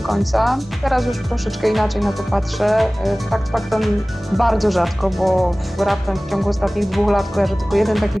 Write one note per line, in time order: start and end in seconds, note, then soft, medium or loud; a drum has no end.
0.00 0.19 E3 medium
0.00 0.19 F#3 medium
0.00 0.19 A3 medium
0.00 0.20 D4 loud
0.00 0.17 F#4 medium
0.00 0.17 A4 medium
0.00 0.17 B4 medium
0.00 0.19 C#5 medium
0.10 0.18 E2 medium
0.10 closed hi-hat medium
0.10 maracas medium
0.21 0.82 A1 medium
0.21 4.30 E4 medium
0.21 4.30 G4 medium
0.21 8.17 B4 medium
0.21 6.37 D5 medium
0.21 kick loud
0.21 maracas medium
0.35 0.52 A3 medium
0.35 0.52 B3 medium
0.35 0.52 D4 medium
0.35 0.53 G4 medium
0.35 closed hi-hat soft
0.35 maracas soft
0.47 open hi-hat loud
0.60 closed hi-hat medium
0.60 high conga medium
0.60 maracas medium
0.72 kick loud
0.72 clap loud
0.72 maracas medium
0.87 closed hi-hat soft
0.87 low conga medium
0.87 maracas soft
0.98 1.10 A1 medium
0.98 1.21 A3 medium
0.98 1.21 B3 medium
0.98 1.22 D4 medium
0.98 1.22 G4 loud
0.98 open hi-hat medium
1.13 1.72 A1 medium
1.13 closed hi-hat medium
1.13 high conga medium
1.13 maracas medium
1.24 1.61 A3 medium
1.24 1.61 B3 medium
1.24 1.61 D4 medium
1.24 1.61 G4 loud
1.24 kick loud
1.24 maracas medium
1.39 closed hi-hat medium
1.39 high conga medium
1.39 maracas soft
1.50 open hi-hat loud
1.65 1.99 A3 medium
1.65 1.99 B3 medium
1.65 1.99 D4 medium
1.65 1.99 G4 loud
1.65 1.75 B5 medium
1.65 closed hi-hat medium
1.65 maracas medium
1.75 1.87 A1 medium
1.75 kick loud
1.75 clap loud
1.75 maracas medium
1.91 maracas soft
2.01 2.22 G1 loud
2.01 2.39 A3 medium
2.01 2.39 B3 medium
2.01 2.39 D4 medium
2.01 2.39 G4 medium
2.01 2.11 C#6 medium
2.01 open hi-hat medium
2.01 low conga medium
2.16 2.24 C#6 medium
2.16 closed hi-hat medium
2.16 maracas medium
2.28 2.89 A1 loud
2.28 kick loud
2.28 maracas medium
2.42 2.59 A3 medium
2.42 2.59 B3 medium
2.42 2.59 D4 medium
2.42 2.60 G4 medium
2.42 closed hi-hat soft
2.42 maracas soft
2.53 cross-stick medium
2.53 open hi-hat loud
2.68 closed hi-hat medium
2.68 high conga medium
2.68 maracas medium
2.79 2.89 B5 medium
2.79 kick loud
2.79 clap loud
2.79 maracas medium
2.94 3.01 B5 medium
2.94 closed hi-hat medium
2.94 low conga medium
2.94 maracas soft
3.05 3.17 A1 loud
3.05 3.28 A3 medium
3.05 3.28 B3 medium
3.05 3.28 D4 medium
3.05 3.29 G4 loud
3.05 open hi-hat medium
3.19 3.79 A1 medium
3.19 3.27 C#6 medium
3.19 closed hi-hat medium
3.19 high conga medium
3.19 maracas medium
3.31 3.68 A3 medium
3.31 3.68 B3 medium
3.31 3.68 D4 medium
3.31 3.68 G4 loud
3.31 3.41 C#6 medium
3.31 kick loud
3.31 maracas medium
3.46 closed hi-hat medium
3.46 maracas soft
3.57 open hi-hat loud
3.57 high conga medium
3.71 4.06 A3 medium
3.71 4.06 B3 medium
3.71 4.06 D4 medium
3.71 4.06 G4 loud
3.71 3.82 E6 medium
3.71 closed hi-hat medium
3.71 low conga medium
3.71 maracas medium
3.82 3.94 A1 medium
3.82 kick loud
3.82 clap loud
3.82 maracas medium
3.98 maracas soft
4.08 4.29 G1 loud
4.08 4.46 E3 medium
4.08 4.46 F#3 medium
4.08 4.46 A3 medium
4.08 4.46 D4 loud
4.08 4.40 F#6 medium
4.08 open hi-hat medium
4.08 low conga medium
4.23 closed hi-hat medium
4.23 maracas medium
4.34 8.17 F#4 medium
4.34 8.17 A4 medium
4.34 kick loud
4.34 maracas medium
4.49 4.66 E3 medium
4.49 4.66 F#3 medium
4.49 4.66 A3 medium
4.49 4.66 D4 loud
4.49 closed hi-hat soft
4.49 maracas soft
4.60 open hi-hat loud
4.75 closed hi-hat medium
4.75 high conga medium
4.75 maracas medium
4.86 kick loud
4.86 clap loud
4.86 maracas medium
5.01 closed hi-hat medium
5.01 low conga medium
5.01 maracas soft
5.12 5.23 E1 loud
5.12 5.35 E3 medium
5.12 5.35 F#3 medium
5.12 5.35 A3 medium
5.12 5.35 D4 loud
5.12 open hi-hat medium
5.26 5.86 E1 medium
5.26 closed hi-hat medium
5.26 high conga medium
5.26 maracas medium
5.37 5.75 E3 medium
5.37 5.75 F#3 medium
5.37 5.75 A3 medium
5.37 5.75 D4 loud
5.37 kick loud
5.37 maracas medium
5.53 closed hi-hat medium
5.53 high conga medium
5.53 maracas soft
5.64 open hi-hat loud
5.78 6.13 E3 medium
5.78 6.13 F#3 medium
5.78 6.13 A3 medium
5.78 6.13 D4 medium
5.78 5.89 B5 medium
5.78 closed hi-hat medium
5.78 maracas medium
5.89 6.01 E1 loud
5.89 kick loud
5.89 clap loud
5.89 maracas medium
6.04 maracas soft
6.15 6.36 D2 loud
6.15 6.52 E3 medium
6.15 6.53 F#3 medium
6.15 6.53 A3 medium
6.15 6.53 D4 loud
6.15 6.25 C#6 medium
6.15 open hi-hat medium
6.15 low conga medium
6.30 6.37 C#6 medium
6.30 closed hi-hat medium
6.30 maracas medium
6.41 7.02 E1 loud
6.41 8.17 E5 medium
6.41 kick loud
6.41 maracas medium
6.56 6.73 E3 medium
6.56 6.73 F#3 medium
6.56 6.73 A3 medium
6.56 6.73 D4 loud
6.56 closed hi-hat soft
6.56 maracas soft
6.67 cross-stick medium
6.67 open hi-hat loud
6.81 closed hi-hat medium
6.81 high conga medium
6.81 maracas medium
6.93 7.03 B5 medium
6.93 kick loud
6.93 clap loud
6.93 maracas medium
7.08 7.15 B5 medium
7.08 closed hi-hat medium
7.08 low conga medium
7.08 maracas soft
7.19 7.30 E1 loud
7.19 7.42 E3 medium
7.19 7.42 F#3 medium
7.19 7.42 A3 medium
7.19 7.42 D4 loud
7.19 open hi-hat medium
7.34 7.92 E1 medium
7.34 closed hi-hat medium
7.34 high conga medium
7.34 maracas medium
7.44 7.68 E3 medium
7.44 7.68 F#3 medium
7.44 7.69 A3 medium
7.44 7.69 D4 loud
7.44 7.54 B5 medium
7.44 kick loud
7.44 maracas medium
7.59 7.67 B5 medium
7.59 closed hi-hat medium
7.59 maracas soft
7.70 8.17 E3 medium
7.70 8.17 F#3 medium
7.70 8.17 A3 medium
7.70 8.17 D4 loud
7.70 8.11 A5 medium
7.70 open hi-hat loud
7.70 high conga medium
7.85 cross-stick medium
7.85 closed hi-hat medium
7.85 low conga medium
7.85 maracas medium
7.96 kick loud
7.96 clap loud
7.96 maracas medium
8.11 8.17 B1 medium
8.11 closed hi-hat soft
8.11 maracas soft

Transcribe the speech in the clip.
końca. Teraz już troszeczkę inaczej na to patrzę. Y, fakt faktem bardzo rzadko, bo w, raptem w ciągu ostatnich dwóch lat kojarzę tylko jeden taki